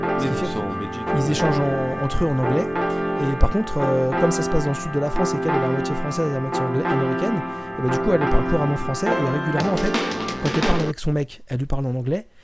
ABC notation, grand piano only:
X:1
M:4/4
L:1/8
Q:1/4=176
K:F
V:1 name="Grand piano"
[F,A,DG]6 [F,A,DG] z | [F,A,DG]6 [F,A,DG] z | [F,A,DG]6 [F,A,DG] z | [F,CEG]6 [F,CEG] z |
[F,CEG]6 [F,CEG] z | [F,CEG]6 [F,CEG] z | [F,CEG]4- [F,CEG] [F,CEc]3 | [F,A,DG]6 [F,A,DG] z |]